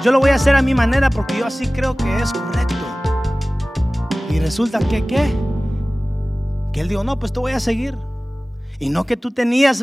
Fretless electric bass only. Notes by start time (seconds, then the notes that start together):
0.41 C2
0.94 A1
1.64 F#1
1.99 G1
3.25 G1
3.77 A#1
4.81 G1
5.17 G1